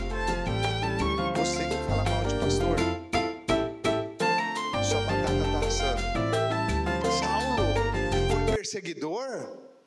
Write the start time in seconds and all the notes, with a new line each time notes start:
Already playing: F1 C3 A3 C4 F4 F5
0.10 A3 A4 C5 A5, maracas
0.27 F3 F4 F5, high bongo, maracas
0.46 A1 G3 A3 C4 F4 G4 A4 G5, high bongo, claves, maracas
0.63 muted nylon-string guitar stroke, high bongo, maracas
0.81 G3 C#4 E4 G4 A4 A5, high bongo, maracas
0.99 D2 E3 G3 C#4 E4 C#6, high bongo, low bongo, claves, maracas
1.17 F3 G3 C#4 E4 F4 F5, high bongo, maracas
1.35 D3 F3 A3 C4 F4 F5, high bongo, maracas
1.53 F5, claves, maracas
1.71 A3 A4 C5, high bongo, maracas
1.88 G1 A3 C4 F4 F5, high bongo, maracas
2.06 F3 F4 F5 G5, muted nylon-string guitar stroke, high bongo, claves, maracas
2.24 A#3 D4 G4 A#4 D5 G5, high bongo, maracas
2.41 F1 D3 F3 A#3 D4 G4, high bongo, low bongo, maracas
2.60 F3 A#3 D4 F4 G4 F5, high bongo, maracas
2.77 F2 C4 E4 F4 A4 F5, high bongo, claves, maracas
3.13 F2 C4 E4 F4 A4 F5, high bongo, claves, maracas
3.48 A1 A3 C#4 E4 G4 A4 E5, high bongo, claves, maracas
3.84 A1 A3 C#4 E4 G4 A4 E5, high bongo, claves, maracas
4.20 D3 F3 A3 C4 F4 F5 A5, cowbell, maracas
4.38 A3 A4 A5 A#5, claves, maracas
4.55 C6, cowbell, maracas
4.73 G1 A3 C4 D4 F4 D5 G5 D6, cowbell, maracas
4.91 A#3 A#4 A#5, muted nylon-string guitar stroke, cowbell, claves, maracas
5.09 F3 A#3 D4 F4 G4 F5 A5, maracas
5.26 F1 D3 F3 A#3 D4 G4 G5, cowbell, maracas
5.44 A3 A#3 D4 G4 A4 A5, cowbell, maracas
5.62 C3 A3 C4 F4 G5, cowbell, claves, maracas
5.79 F4 F5, maracas
5.97 F5, cowbell, maracas
6.15 A1 A3 C4 E4 F4 D5 E5 E6, cowbell, claves, maracas
6.32 G4 E5 G5 G6, cowbell, maracas
6.49 G3 C#4 E4 E5 A5 E6, maracas
6.66 D2 E3 G3 C#4 E4, cowbell, claves, maracas
6.85 F3 G3 C#4 E4 F4 F5 A5, cowbell, maracas
7.02 D3 F3 A3 C4 F4 F5 C6, cowbell, maracas
7.22 A3 A4 A5, claves, maracas
7.40 cowbell, maracas
7.56 G1 A3 C4 D4 F4 D5 G5 D6, cowbell, maracas
7.75 A#3 A#4 A#5, muted nylon-string guitar stroke, cowbell, claves, maracas
7.94 F3 A#3 D4 F4 G4 F5 A5, maracas
8.11 F1 D3 F3 A#3 D4 G4 G5, cowbell, maracas
8.29 A3 A#3 D4 G4 A4 F5 A5, cowbell, maracas
8.47 C3 A3 C4 F4 E5, cowbell, claves, maracas